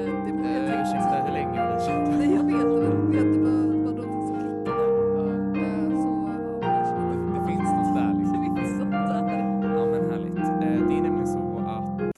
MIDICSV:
0, 0, Header, 1, 2, 480
1, 0, Start_track
1, 0, Tempo, 611621
1, 766, Time_signature, 6, 3, 24, 8
1, 4124, Tempo, 643087
1, 4604, Tempo, 723764
1, 5084, Tempo, 647948
1, 6524, Tempo, 710900
1, 7484, Tempo, 780234
1, 7964, Tempo, 831025
1, 8743, End_track
2, 0, Start_track
2, 0, Title_t, "Harp"
2, 0, Program_c, 0, 46
2, 0, Note_on_c, 0, 36, 62
2, 0, Note_on_c, 0, 43, 50
2, 0, Note_on_c, 0, 55, 54
2, 0, Note_on_c, 0, 60, 57
2, 0, Note_on_c, 0, 70, 78
2, 0, Note_on_c, 0, 75, 82
2, 45, Note_on_c, 0, 63, 51
2, 48, Note_on_c, 0, 72, 92
2, 56, Note_on_c, 0, 67, 58
2, 285, Note_off_c, 0, 60, 0
2, 295, Note_on_c, 0, 60, 60
2, 517, Note_off_c, 0, 55, 0
2, 522, Note_on_c, 0, 80, 92
2, 527, Note_on_c, 0, 55, 53
2, 541, Note_on_c, 0, 77, 76
2, 698, Note_off_c, 0, 80, 0
2, 707, Note_on_c, 0, 80, 76
2, 748, Note_on_c, 0, 34, 75
2, 754, Note_on_c, 0, 79, 85
2, 761, Note_on_c, 0, 74, 66
2, 783, Note_off_c, 0, 75, 0
2, 787, Note_off_c, 0, 63, 0
2, 790, Note_off_c, 0, 36, 0
2, 793, Note_off_c, 0, 43, 0
2, 798, Note_off_c, 0, 80, 0
2, 991, Note_on_c, 0, 41, 58
2, 1216, Note_off_c, 0, 77, 0
2, 1221, Note_on_c, 0, 58, 60
2, 1224, Note_off_c, 0, 74, 0
2, 1225, Note_on_c, 0, 77, 98
2, 1234, Note_on_c, 0, 74, 72
2, 1469, Note_off_c, 0, 72, 0
2, 1469, Note_on_c, 0, 62, 67
2, 1473, Note_on_c, 0, 75, 102
2, 1478, Note_on_c, 0, 72, 67
2, 1700, Note_off_c, 0, 60, 0
2, 1710, Note_on_c, 0, 60, 66
2, 1958, Note_off_c, 0, 74, 0
2, 1960, Note_off_c, 0, 58, 0
2, 1967, Note_on_c, 0, 58, 58
2, 1968, Note_off_c, 0, 70, 0
2, 1970, Note_on_c, 0, 74, 102
2, 1977, Note_on_c, 0, 70, 81
2, 2202, Note_on_c, 0, 32, 77
2, 2211, Note_on_c, 0, 44, 81
2, 2224, Note_off_c, 0, 62, 0
2, 2225, Note_off_c, 0, 77, 0
2, 2229, Note_off_c, 0, 34, 0
2, 2229, Note_off_c, 0, 41, 0
2, 2230, Note_off_c, 0, 79, 0
2, 2236, Note_off_c, 0, 55, 0
2, 2242, Note_off_c, 0, 67, 0
2, 2299, Note_off_c, 0, 75, 0
2, 2447, Note_off_c, 0, 72, 0
2, 2452, Note_on_c, 0, 56, 53
2, 2458, Note_on_c, 0, 72, 97
2, 2465, Note_on_c, 0, 68, 64
2, 2675, Note_off_c, 0, 58, 0
2, 2684, Note_on_c, 0, 58, 66
2, 2764, Note_off_c, 0, 74, 0
2, 2915, Note_on_c, 0, 63, 63
2, 3148, Note_off_c, 0, 60, 0
2, 3157, Note_on_c, 0, 60, 67
2, 3392, Note_off_c, 0, 58, 0
2, 3402, Note_on_c, 0, 58, 60
2, 3653, Note_on_c, 0, 36, 82
2, 3657, Note_off_c, 0, 70, 0
2, 3657, Note_on_c, 0, 74, 110
2, 3660, Note_off_c, 0, 32, 0
2, 3664, Note_off_c, 0, 44, 0
2, 3666, Note_on_c, 0, 70, 87
2, 3671, Note_off_c, 0, 56, 0
2, 3676, Note_off_c, 0, 68, 0
2, 3894, Note_on_c, 0, 43, 59
2, 4120, Note_off_c, 0, 58, 0
2, 4130, Note_on_c, 0, 58, 66
2, 4330, Note_off_c, 0, 63, 0
2, 4337, Note_on_c, 0, 63, 69
2, 4339, Note_on_c, 0, 75, 108
2, 4340, Note_off_c, 0, 72, 0
2, 4348, Note_on_c, 0, 72, 82
2, 4595, Note_off_c, 0, 60, 0
2, 4604, Note_on_c, 0, 60, 70
2, 4839, Note_off_c, 0, 58, 0
2, 4847, Note_on_c, 0, 58, 62
2, 5078, Note_on_c, 0, 34, 81
2, 5085, Note_on_c, 0, 79, 86
2, 5085, Note_on_c, 0, 82, 114
2, 5096, Note_off_c, 0, 75, 0
2, 5097, Note_off_c, 0, 63, 0
2, 5106, Note_off_c, 0, 36, 0
2, 5106, Note_off_c, 0, 43, 0
2, 5330, Note_on_c, 0, 41, 58
2, 5564, Note_on_c, 0, 55, 64
2, 5797, Note_off_c, 0, 79, 0
2, 5799, Note_on_c, 0, 62, 58
2, 5803, Note_on_c, 0, 79, 76
2, 5809, Note_on_c, 0, 84, 92
2, 6021, Note_off_c, 0, 60, 0
2, 6030, Note_on_c, 0, 60, 61
2, 6265, Note_off_c, 0, 55, 0
2, 6274, Note_on_c, 0, 55, 60
2, 6514, Note_on_c, 0, 36, 74
2, 6517, Note_off_c, 0, 72, 0
2, 6520, Note_off_c, 0, 74, 0
2, 6521, Note_on_c, 0, 75, 97
2, 6526, Note_on_c, 0, 72, 80
2, 6528, Note_off_c, 0, 70, 0
2, 6540, Note_off_c, 0, 62, 0
2, 6541, Note_off_c, 0, 34, 0
2, 6542, Note_off_c, 0, 41, 0
2, 6758, Note_on_c, 0, 51, 53
2, 6761, Note_on_c, 0, 77, 92
2, 6770, Note_on_c, 0, 74, 72
2, 6989, Note_off_c, 0, 55, 0
2, 6989, Note_off_c, 0, 58, 0
2, 6991, Note_on_c, 0, 58, 52
2, 6992, Note_off_c, 0, 75, 0
2, 6994, Note_off_c, 0, 72, 0
2, 6997, Note_on_c, 0, 55, 47
2, 7002, Note_on_c, 0, 72, 69
2, 7011, Note_on_c, 0, 75, 92
2, 7166, Note_off_c, 0, 77, 0
2, 7233, Note_on_c, 0, 70, 83
2, 7237, Note_on_c, 0, 39, 61
2, 7248, Note_on_c, 0, 67, 64
2, 7254, Note_off_c, 0, 36, 0
2, 7256, Note_off_c, 0, 60, 0
2, 7259, Note_off_c, 0, 51, 0
2, 7260, Note_off_c, 0, 72, 0
2, 7260, Note_off_c, 0, 84, 0
2, 7264, Note_off_c, 0, 74, 0
2, 7475, Note_on_c, 0, 53, 52
2, 7708, Note_off_c, 0, 55, 0
2, 7708, Note_off_c, 0, 67, 0
2, 7710, Note_on_c, 0, 55, 48
2, 7712, Note_off_c, 0, 58, 0
2, 7715, Note_on_c, 0, 67, 75
2, 7719, Note_on_c, 0, 58, 52
2, 7727, Note_on_c, 0, 63, 63
2, 7814, Note_off_c, 0, 82, 0
2, 7955, Note_on_c, 0, 29, 58
2, 7961, Note_on_c, 0, 41, 61
2, 7964, Note_on_c, 0, 60, 55
2, 7966, Note_on_c, 0, 65, 80
2, 7982, Note_off_c, 0, 39, 0
2, 8193, Note_on_c, 0, 48, 45
2, 8383, Note_off_c, 0, 79, 0
2, 8423, Note_off_c, 0, 55, 0
2, 8430, Note_on_c, 0, 55, 51
2, 8663, Note_off_c, 0, 65, 0
2, 8665, Note_on_c, 0, 51, 49
2, 8668, Note_on_c, 0, 68, 76
2, 8670, Note_on_c, 0, 65, 54
2, 8743, Note_off_c, 0, 29, 0
2, 8743, Note_off_c, 0, 41, 0
2, 8743, Note_off_c, 0, 48, 0
2, 8743, Note_off_c, 0, 51, 0
2, 8743, Note_off_c, 0, 53, 0
2, 8743, Note_off_c, 0, 55, 0
2, 8743, Note_off_c, 0, 58, 0
2, 8743, Note_off_c, 0, 60, 0
2, 8743, Note_off_c, 0, 63, 0
2, 8743, Note_off_c, 0, 65, 0
2, 8743, Note_off_c, 0, 67, 0
2, 8743, Note_off_c, 0, 68, 0
2, 8743, Note_off_c, 0, 70, 0
2, 8743, Note_off_c, 0, 75, 0
2, 8743, End_track
0, 0, End_of_file